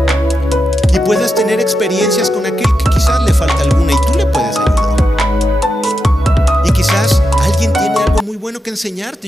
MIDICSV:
0, 0, Header, 1, 6, 480
1, 0, Start_track
1, 0, Key_signature, 4, "minor"
1, 0, Tempo, 425532
1, 1061, Time_signature, 4, 2, 24, 8
1, 9253, End_track
2, 0, Start_track
2, 0, Title_t, "Grand piano"
2, 0, Program_c, 0, 0
2, 100, Note_on_c, 0, 73, 78
2, 552, Note_off_c, 0, 73, 0
2, 581, Note_on_c, 0, 71, 82
2, 796, Note_off_c, 0, 71, 0
2, 1062, Note_on_c, 0, 66, 89
2, 1276, Note_off_c, 0, 66, 0
2, 1302, Note_on_c, 0, 73, 78
2, 1516, Note_off_c, 0, 73, 0
2, 1543, Note_on_c, 0, 69, 90
2, 2219, Note_off_c, 0, 69, 0
2, 2263, Note_on_c, 0, 68, 86
2, 2477, Note_off_c, 0, 68, 0
2, 2502, Note_on_c, 0, 66, 81
2, 2953, Note_off_c, 0, 66, 0
2, 2983, Note_on_c, 0, 85, 93
2, 3197, Note_off_c, 0, 85, 0
2, 3223, Note_on_c, 0, 88, 88
2, 3437, Note_off_c, 0, 88, 0
2, 3459, Note_on_c, 0, 87, 87
2, 3912, Note_off_c, 0, 87, 0
2, 3942, Note_on_c, 0, 85, 104
2, 4393, Note_off_c, 0, 85, 0
2, 4423, Note_on_c, 0, 83, 91
2, 4637, Note_off_c, 0, 83, 0
2, 4901, Note_on_c, 0, 80, 81
2, 5116, Note_off_c, 0, 80, 0
2, 5141, Note_on_c, 0, 87, 86
2, 5356, Note_off_c, 0, 87, 0
2, 5384, Note_on_c, 0, 85, 85
2, 5834, Note_off_c, 0, 85, 0
2, 5859, Note_on_c, 0, 83, 97
2, 6312, Note_off_c, 0, 83, 0
2, 6344, Note_on_c, 0, 81, 82
2, 6557, Note_off_c, 0, 81, 0
2, 6582, Note_on_c, 0, 83, 82
2, 6796, Note_off_c, 0, 83, 0
2, 6821, Note_on_c, 0, 85, 98
2, 7036, Note_off_c, 0, 85, 0
2, 7061, Note_on_c, 0, 88, 77
2, 7276, Note_off_c, 0, 88, 0
2, 7305, Note_on_c, 0, 87, 88
2, 7755, Note_off_c, 0, 87, 0
2, 7780, Note_on_c, 0, 85, 77
2, 8232, Note_off_c, 0, 85, 0
2, 8260, Note_on_c, 0, 83, 86
2, 8476, Note_off_c, 0, 83, 0
2, 8739, Note_on_c, 0, 78, 92
2, 8955, Note_off_c, 0, 78, 0
2, 8981, Note_on_c, 0, 85, 85
2, 9196, Note_off_c, 0, 85, 0
2, 9253, End_track
3, 0, Start_track
3, 0, Title_t, "Soft synth lead"
3, 0, Program_c, 1, 80
3, 0, Note_on_c, 1, 73, 81
3, 1018, Note_off_c, 1, 73, 0
3, 1058, Note_on_c, 1, 75, 105
3, 1737, Note_off_c, 1, 75, 0
3, 1781, Note_on_c, 1, 73, 85
3, 2009, Note_off_c, 1, 73, 0
3, 2025, Note_on_c, 1, 71, 92
3, 2701, Note_off_c, 1, 71, 0
3, 2746, Note_on_c, 1, 69, 77
3, 2972, Note_off_c, 1, 69, 0
3, 3220, Note_on_c, 1, 76, 78
3, 3672, Note_off_c, 1, 76, 0
3, 3703, Note_on_c, 1, 73, 90
3, 4857, Note_off_c, 1, 73, 0
3, 4898, Note_on_c, 1, 75, 102
3, 5577, Note_off_c, 1, 75, 0
3, 5619, Note_on_c, 1, 71, 81
3, 5849, Note_off_c, 1, 71, 0
3, 5860, Note_on_c, 1, 73, 102
3, 6312, Note_off_c, 1, 73, 0
3, 6343, Note_on_c, 1, 71, 81
3, 6571, Note_off_c, 1, 71, 0
3, 6581, Note_on_c, 1, 69, 83
3, 6809, Note_off_c, 1, 69, 0
3, 7063, Note_on_c, 1, 76, 87
3, 7514, Note_off_c, 1, 76, 0
3, 7544, Note_on_c, 1, 73, 85
3, 8698, Note_off_c, 1, 73, 0
3, 8739, Note_on_c, 1, 75, 108
3, 9253, Note_off_c, 1, 75, 0
3, 9253, End_track
4, 0, Start_track
4, 0, Title_t, "Analog synth pad"
4, 0, Program_c, 2, 89
4, 0, Note_on_c, 2, 49, 85
4, 0, Note_on_c, 2, 61, 78
4, 0, Note_on_c, 2, 64, 78
4, 0, Note_on_c, 2, 71, 95
4, 1042, Note_off_c, 2, 49, 0
4, 1042, Note_off_c, 2, 61, 0
4, 1042, Note_off_c, 2, 64, 0
4, 1042, Note_off_c, 2, 71, 0
4, 1061, Note_on_c, 2, 54, 82
4, 1061, Note_on_c, 2, 66, 75
4, 1061, Note_on_c, 2, 69, 75
4, 1061, Note_on_c, 2, 73, 90
4, 2962, Note_off_c, 2, 54, 0
4, 2962, Note_off_c, 2, 66, 0
4, 2962, Note_off_c, 2, 69, 0
4, 2962, Note_off_c, 2, 73, 0
4, 2981, Note_on_c, 2, 71, 76
4, 2982, Note_on_c, 2, 49, 85
4, 2982, Note_on_c, 2, 61, 76
4, 2982, Note_on_c, 2, 76, 95
4, 4883, Note_off_c, 2, 49, 0
4, 4883, Note_off_c, 2, 61, 0
4, 4883, Note_off_c, 2, 76, 0
4, 4902, Note_on_c, 2, 56, 85
4, 4902, Note_on_c, 2, 78, 94
4, 4903, Note_on_c, 2, 63, 77
4, 6803, Note_off_c, 2, 56, 0
4, 6803, Note_off_c, 2, 63, 0
4, 6803, Note_off_c, 2, 78, 0
4, 6823, Note_on_c, 2, 49, 86
4, 6823, Note_on_c, 2, 61, 77
4, 6823, Note_on_c, 2, 76, 95
4, 8696, Note_off_c, 2, 71, 0
4, 8723, Note_off_c, 2, 49, 0
4, 8723, Note_off_c, 2, 76, 0
4, 8741, Note_on_c, 2, 54, 85
4, 8742, Note_on_c, 2, 69, 78
4, 8742, Note_on_c, 2, 78, 93
4, 9253, Note_off_c, 2, 54, 0
4, 9253, Note_off_c, 2, 61, 0
4, 9253, Note_off_c, 2, 69, 0
4, 9253, Note_off_c, 2, 78, 0
4, 9253, End_track
5, 0, Start_track
5, 0, Title_t, "808-style bass"
5, 0, Program_c, 3, 38
5, 0, Note_on_c, 3, 37, 106
5, 897, Note_off_c, 3, 37, 0
5, 942, Note_on_c, 3, 37, 101
5, 1057, Note_off_c, 3, 37, 0
5, 2982, Note_on_c, 3, 37, 115
5, 3213, Note_off_c, 3, 37, 0
5, 3223, Note_on_c, 3, 37, 105
5, 3338, Note_off_c, 3, 37, 0
5, 3343, Note_on_c, 3, 37, 104
5, 3688, Note_off_c, 3, 37, 0
5, 3701, Note_on_c, 3, 37, 104
5, 4162, Note_off_c, 3, 37, 0
5, 4183, Note_on_c, 3, 37, 107
5, 4874, Note_off_c, 3, 37, 0
5, 5263, Note_on_c, 3, 32, 112
5, 5502, Note_on_c, 3, 35, 101
5, 5519, Note_off_c, 3, 32, 0
5, 5616, Note_off_c, 3, 35, 0
5, 5622, Note_on_c, 3, 32, 106
5, 6313, Note_off_c, 3, 32, 0
5, 6822, Note_on_c, 3, 37, 114
5, 7052, Note_off_c, 3, 37, 0
5, 7062, Note_on_c, 3, 37, 104
5, 7177, Note_off_c, 3, 37, 0
5, 7183, Note_on_c, 3, 37, 107
5, 7528, Note_off_c, 3, 37, 0
5, 7541, Note_on_c, 3, 44, 105
5, 8002, Note_off_c, 3, 44, 0
5, 8023, Note_on_c, 3, 37, 110
5, 8382, Note_on_c, 3, 40, 99
5, 8399, Note_off_c, 3, 37, 0
5, 8724, Note_off_c, 3, 40, 0
5, 9102, Note_on_c, 3, 28, 104
5, 9253, Note_off_c, 3, 28, 0
5, 9253, End_track
6, 0, Start_track
6, 0, Title_t, "Drums"
6, 102, Note_on_c, 9, 39, 118
6, 102, Note_on_c, 9, 42, 74
6, 214, Note_off_c, 9, 39, 0
6, 215, Note_off_c, 9, 42, 0
6, 343, Note_on_c, 9, 42, 72
6, 455, Note_off_c, 9, 42, 0
6, 581, Note_on_c, 9, 42, 85
6, 694, Note_off_c, 9, 42, 0
6, 822, Note_on_c, 9, 42, 50
6, 882, Note_off_c, 9, 42, 0
6, 882, Note_on_c, 9, 42, 63
6, 942, Note_off_c, 9, 42, 0
6, 942, Note_on_c, 9, 36, 90
6, 942, Note_on_c, 9, 42, 72
6, 1002, Note_off_c, 9, 42, 0
6, 1002, Note_on_c, 9, 42, 83
6, 1055, Note_off_c, 9, 36, 0
6, 1115, Note_off_c, 9, 42, 0
6, 2982, Note_on_c, 9, 36, 120
6, 2982, Note_on_c, 9, 42, 88
6, 3095, Note_off_c, 9, 36, 0
6, 3095, Note_off_c, 9, 42, 0
6, 3222, Note_on_c, 9, 42, 74
6, 3223, Note_on_c, 9, 36, 102
6, 3335, Note_off_c, 9, 36, 0
6, 3335, Note_off_c, 9, 42, 0
6, 3343, Note_on_c, 9, 36, 90
6, 3456, Note_off_c, 9, 36, 0
6, 3462, Note_on_c, 9, 42, 87
6, 3575, Note_off_c, 9, 42, 0
6, 3700, Note_on_c, 9, 42, 85
6, 3702, Note_on_c, 9, 36, 104
6, 3813, Note_off_c, 9, 42, 0
6, 3814, Note_off_c, 9, 36, 0
6, 3942, Note_on_c, 9, 39, 122
6, 3942, Note_on_c, 9, 42, 45
6, 4022, Note_off_c, 9, 42, 0
6, 4022, Note_on_c, 9, 42, 58
6, 4055, Note_off_c, 9, 39, 0
6, 4102, Note_off_c, 9, 42, 0
6, 4102, Note_on_c, 9, 42, 76
6, 4182, Note_off_c, 9, 42, 0
6, 4182, Note_on_c, 9, 42, 69
6, 4183, Note_on_c, 9, 36, 97
6, 4295, Note_off_c, 9, 42, 0
6, 4296, Note_off_c, 9, 36, 0
6, 4422, Note_on_c, 9, 42, 83
6, 4482, Note_off_c, 9, 42, 0
6, 4482, Note_on_c, 9, 42, 74
6, 4543, Note_off_c, 9, 42, 0
6, 4543, Note_on_c, 9, 42, 59
6, 4603, Note_off_c, 9, 42, 0
6, 4603, Note_on_c, 9, 42, 49
6, 4663, Note_off_c, 9, 42, 0
6, 4663, Note_on_c, 9, 42, 81
6, 4775, Note_off_c, 9, 42, 0
6, 4903, Note_on_c, 9, 42, 84
6, 5016, Note_off_c, 9, 42, 0
6, 5142, Note_on_c, 9, 42, 77
6, 5255, Note_off_c, 9, 42, 0
6, 5263, Note_on_c, 9, 36, 92
6, 5263, Note_on_c, 9, 37, 94
6, 5375, Note_off_c, 9, 37, 0
6, 5376, Note_off_c, 9, 36, 0
6, 5382, Note_on_c, 9, 42, 90
6, 5494, Note_off_c, 9, 42, 0
6, 5620, Note_on_c, 9, 42, 83
6, 5621, Note_on_c, 9, 36, 103
6, 5733, Note_off_c, 9, 42, 0
6, 5734, Note_off_c, 9, 36, 0
6, 5862, Note_on_c, 9, 39, 116
6, 5862, Note_on_c, 9, 42, 71
6, 5975, Note_off_c, 9, 39, 0
6, 5975, Note_off_c, 9, 42, 0
6, 6103, Note_on_c, 9, 42, 68
6, 6216, Note_off_c, 9, 42, 0
6, 6341, Note_on_c, 9, 42, 81
6, 6454, Note_off_c, 9, 42, 0
6, 6582, Note_on_c, 9, 42, 89
6, 6582, Note_on_c, 9, 46, 89
6, 6663, Note_off_c, 9, 42, 0
6, 6663, Note_on_c, 9, 42, 67
6, 6695, Note_off_c, 9, 46, 0
6, 6742, Note_off_c, 9, 42, 0
6, 6742, Note_on_c, 9, 42, 50
6, 6821, Note_off_c, 9, 42, 0
6, 6821, Note_on_c, 9, 42, 90
6, 6822, Note_on_c, 9, 36, 119
6, 6934, Note_off_c, 9, 42, 0
6, 6935, Note_off_c, 9, 36, 0
6, 7062, Note_on_c, 9, 36, 100
6, 7062, Note_on_c, 9, 42, 74
6, 7174, Note_off_c, 9, 42, 0
6, 7175, Note_off_c, 9, 36, 0
6, 7183, Note_on_c, 9, 36, 90
6, 7295, Note_off_c, 9, 36, 0
6, 7302, Note_on_c, 9, 42, 90
6, 7414, Note_off_c, 9, 42, 0
6, 7540, Note_on_c, 9, 42, 87
6, 7541, Note_on_c, 9, 36, 103
6, 7653, Note_off_c, 9, 42, 0
6, 7654, Note_off_c, 9, 36, 0
6, 7782, Note_on_c, 9, 39, 117
6, 7782, Note_on_c, 9, 42, 46
6, 7862, Note_off_c, 9, 42, 0
6, 7862, Note_on_c, 9, 42, 61
6, 7895, Note_off_c, 9, 39, 0
6, 7943, Note_off_c, 9, 42, 0
6, 7943, Note_on_c, 9, 42, 75
6, 8023, Note_off_c, 9, 42, 0
6, 8023, Note_on_c, 9, 36, 98
6, 8023, Note_on_c, 9, 42, 67
6, 8135, Note_off_c, 9, 42, 0
6, 8136, Note_off_c, 9, 36, 0
6, 8262, Note_on_c, 9, 42, 81
6, 8322, Note_off_c, 9, 42, 0
6, 8322, Note_on_c, 9, 42, 73
6, 8382, Note_off_c, 9, 42, 0
6, 8382, Note_on_c, 9, 42, 59
6, 8441, Note_off_c, 9, 42, 0
6, 8441, Note_on_c, 9, 42, 48
6, 8501, Note_off_c, 9, 42, 0
6, 8501, Note_on_c, 9, 42, 82
6, 8614, Note_off_c, 9, 42, 0
6, 8741, Note_on_c, 9, 42, 87
6, 8854, Note_off_c, 9, 42, 0
6, 8981, Note_on_c, 9, 42, 74
6, 9094, Note_off_c, 9, 42, 0
6, 9102, Note_on_c, 9, 36, 91
6, 9102, Note_on_c, 9, 37, 96
6, 9215, Note_off_c, 9, 36, 0
6, 9215, Note_off_c, 9, 37, 0
6, 9253, End_track
0, 0, End_of_file